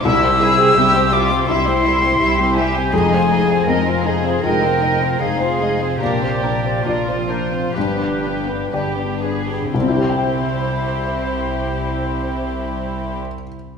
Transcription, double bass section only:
X:1
M:4/4
L:1/8
Q:1/4=73
K:Fdor
V:1 name="Double bass section" clef=bass
C,,2 C,,2 C,,2 C,,2 | F,,,2 F,,,2 F,,,2 F,,,2 | B,,,2 B,,,2 G,,,2 G,,,2 | C,,8 |]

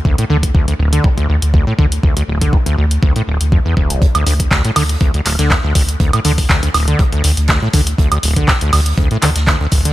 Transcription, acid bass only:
X:1
M:4/4
L:1/16
Q:"Swing 16ths" 1/4=121
K:Dm
V:1 name="Acid bass" clef=bass
D,, A,, D, z D,, D,, D,,, D, F,, D,, D,, z D,, A,, D, z | D,, D,, D,,, D, F,, D,, D,, z D,, A,, D,,, z F,, E,, D,, C,, | F,, D,, D,, z D,, A,, D, z D,, D,, D,,, D, F,, D,, D,, z | D,, A,, D, z D,, D,, D,,, D, F,, D,, D,, z D,, A,, D, z |
D,, D,, D,,, D, F,, D,, D,, z D,, A,, D, z D,, D,, D,,, D, |]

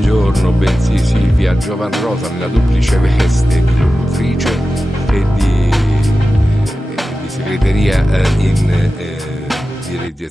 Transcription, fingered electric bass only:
X:1
M:4/4
L:1/8
Q:"Swing 16ths" 1/4=95
K:Ab
V:1 name="Fingered electric bass" clef=bass
B,,, B,,,4 z3 | B,,, B,,,3 F,,,4 | A,,, A,,,4 z3 | A,,, A,,,3 z4 |]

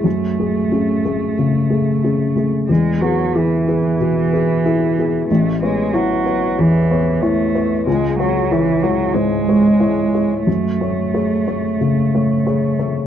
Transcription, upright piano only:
X:1
M:4/4
L:1/8
Q:1/4=92
K:F#dor
V:1 name="Upright piano"
F,, [A,G] [CG] [A,G] C, [A,G] [CG] [A,G] | E,, [B,G] [EG] [B,G] B,, [B,G] [EG] [B,G] | A,,, [B,c] [Ec] [B,c] E,, [B,c] [Ec] [B,c] | C,, [G,c] [Ec] [G,c] G,, [G,c] [Ec] [G,c] |
F,, [A,c] [Gc] [A,c] C, [A,c] [Gc] [A,c] |]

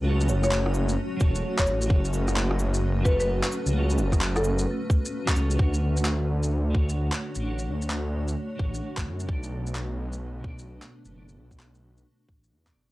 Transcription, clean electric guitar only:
X:1
M:4/4
L:1/16
Q:"Swing 16ths" 1/4=130
K:Dlyd
V:1 name="Clean electric guitar"
[F,FAc]8- [F,FAc]2 [F,FAc]6 | [F,FAc]8- [F,FAc]2 [F,FAc]6 | [F,FAc]8- [F,FAc]2 z3 [F,FAc]3 | [D,DFc]8- [D,DFc]2 [D,DFc]6 |
[D,DFc]8- [D,DFc]2 [D,DFc]6 | [B,,B,Ad]8- [B,,B,Ad]2 [B,,B,Ad]6 | [B,,B,Ad]8- [B,,B,Ad]2 z3 [B,,B,Ad]3 |]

